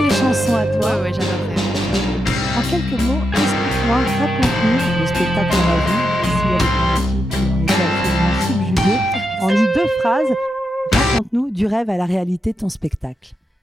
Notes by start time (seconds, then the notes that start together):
Already playing: D3 G3 C4 D4 D5
0.08 G1 G2 C5, snare, closed hi-hat
0.45 G1 D3, closed hi-hat
0.82 G1 G3, closed hi-hat
1.17 G1 D3, snare
1.53 G1 C4, snare
1.74 snare
1.89 B1 D4, snare
2.24 C2 C3 G3 C4, kick, crash
2.62 C3 G3, closed hi-hat
2.97 C2 C3 G3 E4, closed hi-hat
3.34 G2 C3 G3 C4 A#4 G5, snare, closed hi-hat
3.68 C2 C3 A#4 G5, closed hi-hat
4.06 G2 C3 G3 A#4 G5, closed hi-hat
4.42 F1 F2 C3 F3 C5 A5, kick, closed hi-hat
4.78 F2 C3 C5 A5, closed hi-hat
5.14 F1 F2 C3 F4 C5 A5, closed hi-hat
5.49 C2 F2 C3 F3 C4 D#5 C6, snare, closed hi-hat
5.86 F1 F3 D#5 C6, closed hi-hat
6.22 B1 F2 C3 A3 D#5 C6, closed hi-hat
6.59 C2 C3 G3 C4 C6, kick, closed hi-hat
6.95 C3 G3, closed hi-hat
7.31 C2 C3 G3 E4, closed hi-hat
7.67 G2 C3 G3 C4 A5, snare, closed hi-hat
8.04 C2 E3, closed hi-hat
8.39 G2 C3 G3, closed hi-hat
8.76 G5, kick, crash
9.14 F5
9.50 C5
10.92 C2 C3 G3 C4 E4 G4, kick, crash
10.96 G5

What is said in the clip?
tes chansons à toi. Ouais, ouais, j'adorerais, ouais. En quelques mots, explique-moi, raconte-nous le spectacle. On l'a vu ici avec mon équipe et on était absolument subjugués. En deux phrases, raconte-nous du rêve à la réalité ton spectacle.